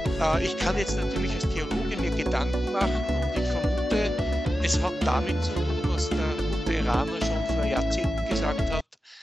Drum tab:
CC |x---------------|----------------|----------------|----------------|
HH |x-xxx-xxx-xxx-xx|x-xxx-xxx-xxx-xx|x-xxx-xxx-xxx-xx|x-xxx-xxx-xxx-xx|
SD |----o-------o---|----o-------o---|----o-------o---|----o-------o---|
BD |o-o-------o-----|----------o---o-|o-o-------o-----|--o-------o---o-|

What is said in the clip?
Äh, ich kann jetzt natürlich als Theologe mir Gedanken machen und ich vermute, es hat damit zu tun, was der gute Iraner schon vor Jahrzehnten gesagt hat,